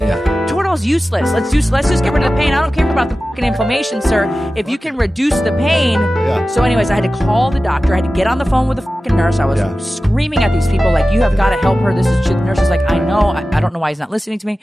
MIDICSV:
0, 0, Header, 1, 3, 480
1, 0, Start_track
1, 0, Tempo, 631579
1, 196, Time_signature, 4, 2, 24, 8
1, 10412, End_track
2, 0, Start_track
2, 0, Title_t, "Grand piano"
2, 0, Program_c, 0, 0
2, 0, Note_on_c, 0, 69, 65
2, 0, Note_on_c, 0, 74, 76
2, 91, Note_off_c, 0, 74, 0
2, 94, Note_off_c, 0, 69, 0
2, 95, Note_on_c, 0, 71, 63
2, 100, Note_on_c, 0, 65, 55
2, 189, Note_off_c, 0, 71, 0
2, 189, Note_on_c, 0, 57, 84
2, 192, Note_on_c, 0, 64, 81
2, 195, Note_on_c, 0, 67, 80
2, 201, Note_on_c, 0, 71, 92
2, 327, Note_off_c, 0, 65, 0
2, 374, Note_off_c, 0, 57, 0
2, 376, Note_off_c, 0, 64, 0
2, 377, Note_off_c, 0, 67, 0
2, 380, Note_off_c, 0, 71, 0
2, 909, Note_on_c, 0, 57, 74
2, 914, Note_on_c, 0, 60, 64
2, 917, Note_on_c, 0, 67, 65
2, 921, Note_on_c, 0, 71, 77
2, 1094, Note_off_c, 0, 57, 0
2, 1097, Note_off_c, 0, 60, 0
2, 1098, Note_off_c, 0, 67, 0
2, 1100, Note_off_c, 0, 71, 0
2, 1390, Note_on_c, 0, 55, 75
2, 1395, Note_on_c, 0, 61, 72
2, 1400, Note_on_c, 0, 65, 67
2, 1402, Note_on_c, 0, 69, 85
2, 1619, Note_off_c, 0, 55, 0
2, 1624, Note_off_c, 0, 61, 0
2, 1628, Note_off_c, 0, 65, 0
2, 1630, Note_off_c, 0, 69, 0
2, 1630, Note_on_c, 0, 55, 80
2, 1635, Note_on_c, 0, 61, 71
2, 1640, Note_on_c, 0, 65, 72
2, 1642, Note_on_c, 0, 69, 82
2, 1930, Note_off_c, 0, 55, 0
2, 1933, Note_off_c, 0, 61, 0
2, 1935, Note_off_c, 0, 65, 0
2, 1936, Note_off_c, 0, 69, 0
2, 2112, Note_on_c, 0, 53, 81
2, 2115, Note_on_c, 0, 60, 73
2, 2118, Note_on_c, 0, 64, 78
2, 2123, Note_on_c, 0, 67, 90
2, 2296, Note_off_c, 0, 53, 0
2, 2297, Note_off_c, 0, 60, 0
2, 2299, Note_off_c, 0, 64, 0
2, 2301, Note_off_c, 0, 67, 0
2, 2599, Note_on_c, 0, 79, 60
2, 2604, Note_on_c, 0, 74, 54
2, 2733, Note_off_c, 0, 79, 0
2, 2736, Note_off_c, 0, 74, 0
2, 2741, Note_on_c, 0, 77, 72
2, 2745, Note_on_c, 0, 72, 61
2, 2832, Note_off_c, 0, 77, 0
2, 2834, Note_off_c, 0, 72, 0
2, 2839, Note_on_c, 0, 74, 67
2, 2842, Note_on_c, 0, 69, 56
2, 2973, Note_off_c, 0, 74, 0
2, 2975, Note_off_c, 0, 69, 0
2, 2984, Note_on_c, 0, 72, 63
2, 2988, Note_on_c, 0, 67, 51
2, 3070, Note_on_c, 0, 53, 80
2, 3071, Note_off_c, 0, 67, 0
2, 3074, Note_on_c, 0, 60, 68
2, 3078, Note_on_c, 0, 64, 69
2, 3082, Note_on_c, 0, 67, 89
2, 3209, Note_off_c, 0, 72, 0
2, 3370, Note_off_c, 0, 53, 0
2, 3372, Note_off_c, 0, 60, 0
2, 3374, Note_off_c, 0, 64, 0
2, 3376, Note_off_c, 0, 67, 0
2, 4033, Note_on_c, 0, 52, 53
2, 4036, Note_on_c, 0, 55, 48
2, 4039, Note_on_c, 0, 57, 49
2, 4039, Note_on_c, 0, 74, 98
2, 4043, Note_on_c, 0, 59, 54
2, 4357, Note_on_c, 0, 72, 91
2, 4367, Note_off_c, 0, 74, 0
2, 4519, Note_on_c, 0, 71, 91
2, 4521, Note_off_c, 0, 72, 0
2, 4678, Note_on_c, 0, 69, 95
2, 4682, Note_off_c, 0, 71, 0
2, 4838, Note_on_c, 0, 67, 84
2, 4842, Note_off_c, 0, 69, 0
2, 4964, Note_off_c, 0, 52, 0
2, 4965, Note_off_c, 0, 55, 0
2, 4967, Note_off_c, 0, 57, 0
2, 4969, Note_off_c, 0, 59, 0
2, 4987, Note_on_c, 0, 48, 58
2, 4992, Note_on_c, 0, 55, 50
2, 4995, Note_on_c, 0, 59, 59
2, 4996, Note_on_c, 0, 64, 90
2, 5002, Note_off_c, 0, 67, 0
2, 5317, Note_on_c, 0, 67, 73
2, 5325, Note_off_c, 0, 64, 0
2, 5328, Note_off_c, 0, 48, 0
2, 5330, Note_off_c, 0, 55, 0
2, 5332, Note_off_c, 0, 59, 0
2, 5472, Note_on_c, 0, 53, 52
2, 5476, Note_on_c, 0, 55, 49
2, 5481, Note_on_c, 0, 61, 62
2, 5540, Note_off_c, 0, 67, 0
2, 5930, Note_off_c, 0, 53, 0
2, 5932, Note_off_c, 0, 55, 0
2, 5934, Note_off_c, 0, 61, 0
2, 5953, Note_on_c, 0, 53, 54
2, 5955, Note_on_c, 0, 55, 50
2, 5958, Note_on_c, 0, 60, 47
2, 5962, Note_on_c, 0, 64, 59
2, 6884, Note_off_c, 0, 53, 0
2, 6885, Note_off_c, 0, 55, 0
2, 6886, Note_off_c, 0, 60, 0
2, 6888, Note_off_c, 0, 64, 0
2, 6912, Note_on_c, 0, 53, 58
2, 6915, Note_on_c, 0, 57, 52
2, 6918, Note_on_c, 0, 59, 54
2, 6922, Note_on_c, 0, 64, 62
2, 7604, Note_off_c, 0, 53, 0
2, 7605, Note_off_c, 0, 57, 0
2, 7607, Note_off_c, 0, 59, 0
2, 7608, Note_off_c, 0, 64, 0
2, 7871, Note_on_c, 0, 55, 57
2, 7874, Note_on_c, 0, 57, 54
2, 7878, Note_on_c, 0, 59, 52
2, 7881, Note_on_c, 0, 52, 60
2, 7881, Note_on_c, 0, 77, 104
2, 8176, Note_off_c, 0, 77, 0
2, 8202, Note_on_c, 0, 76, 99
2, 8210, Note_off_c, 0, 55, 0
2, 8212, Note_off_c, 0, 57, 0
2, 8214, Note_off_c, 0, 59, 0
2, 8215, Note_off_c, 0, 52, 0
2, 8348, Note_off_c, 0, 76, 0
2, 8360, Note_on_c, 0, 74, 97
2, 8507, Note_off_c, 0, 74, 0
2, 8518, Note_on_c, 0, 72, 100
2, 8556, Note_off_c, 0, 72, 0
2, 8676, Note_on_c, 0, 71, 92
2, 8832, Note_on_c, 0, 48, 54
2, 8837, Note_on_c, 0, 55, 52
2, 8839, Note_on_c, 0, 69, 91
2, 8841, Note_off_c, 0, 71, 0
2, 8841, Note_on_c, 0, 59, 62
2, 9161, Note_on_c, 0, 72, 88
2, 9167, Note_off_c, 0, 69, 0
2, 9170, Note_off_c, 0, 48, 0
2, 9173, Note_off_c, 0, 55, 0
2, 9175, Note_off_c, 0, 59, 0
2, 9313, Note_on_c, 0, 53, 61
2, 9318, Note_on_c, 0, 55, 52
2, 9322, Note_on_c, 0, 61, 65
2, 9382, Note_off_c, 0, 72, 0
2, 9558, Note_on_c, 0, 74, 106
2, 9651, Note_off_c, 0, 53, 0
2, 9653, Note_off_c, 0, 55, 0
2, 9656, Note_off_c, 0, 61, 0
2, 9794, Note_on_c, 0, 53, 58
2, 9796, Note_on_c, 0, 55, 50
2, 9800, Note_on_c, 0, 60, 53
2, 9804, Note_on_c, 0, 64, 60
2, 10412, Note_off_c, 0, 53, 0
2, 10412, Note_off_c, 0, 55, 0
2, 10412, Note_off_c, 0, 60, 0
2, 10412, Note_off_c, 0, 64, 0
2, 10412, Note_off_c, 0, 74, 0
2, 10412, End_track
3, 0, Start_track
3, 0, Title_t, "Upright bass"
3, 0, Program_c, 1, 32
3, 197, Note_on_c, 1, 41, 108
3, 1029, Note_off_c, 1, 41, 0
3, 1156, Note_on_c, 1, 33, 100
3, 1348, Note_off_c, 1, 33, 0
3, 1394, Note_on_c, 1, 35, 86
3, 1587, Note_off_c, 1, 35, 0
3, 1636, Note_on_c, 1, 33, 89
3, 1828, Note_off_c, 1, 33, 0
3, 1873, Note_on_c, 1, 37, 89
3, 2066, Note_off_c, 1, 37, 0
3, 2116, Note_on_c, 1, 38, 106
3, 2308, Note_off_c, 1, 38, 0
3, 2357, Note_on_c, 1, 38, 85
3, 2549, Note_off_c, 1, 38, 0
3, 2594, Note_on_c, 1, 33, 84
3, 2787, Note_off_c, 1, 33, 0
3, 3075, Note_on_c, 1, 38, 92
3, 3460, Note_off_c, 1, 38, 0
3, 3796, Note_on_c, 1, 40, 85
3, 3911, Note_off_c, 1, 40, 0
3, 4033, Note_on_c, 1, 41, 94
3, 4867, Note_off_c, 1, 41, 0
3, 4996, Note_on_c, 1, 33, 95
3, 5188, Note_off_c, 1, 33, 0
3, 5232, Note_on_c, 1, 35, 75
3, 5426, Note_off_c, 1, 35, 0
3, 5475, Note_on_c, 1, 33, 96
3, 5667, Note_off_c, 1, 33, 0
3, 5713, Note_on_c, 1, 37, 84
3, 5907, Note_off_c, 1, 37, 0
3, 5953, Note_on_c, 1, 38, 100
3, 6146, Note_off_c, 1, 38, 0
3, 6193, Note_on_c, 1, 38, 94
3, 6387, Note_off_c, 1, 38, 0
3, 6431, Note_on_c, 1, 33, 93
3, 6625, Note_off_c, 1, 33, 0
3, 6909, Note_on_c, 1, 31, 101
3, 7296, Note_off_c, 1, 31, 0
3, 7632, Note_on_c, 1, 33, 98
3, 7748, Note_off_c, 1, 33, 0
3, 7874, Note_on_c, 1, 29, 110
3, 8708, Note_off_c, 1, 29, 0
3, 8834, Note_on_c, 1, 33, 106
3, 9074, Note_off_c, 1, 33, 0
3, 9074, Note_on_c, 1, 35, 85
3, 9267, Note_off_c, 1, 35, 0
3, 9313, Note_on_c, 1, 33, 95
3, 9507, Note_off_c, 1, 33, 0
3, 9557, Note_on_c, 1, 37, 92
3, 9749, Note_off_c, 1, 37, 0
3, 9797, Note_on_c, 1, 38, 106
3, 9989, Note_off_c, 1, 38, 0
3, 10037, Note_on_c, 1, 38, 97
3, 10229, Note_off_c, 1, 38, 0
3, 10276, Note_on_c, 1, 33, 103
3, 10412, Note_off_c, 1, 33, 0
3, 10412, End_track
0, 0, End_of_file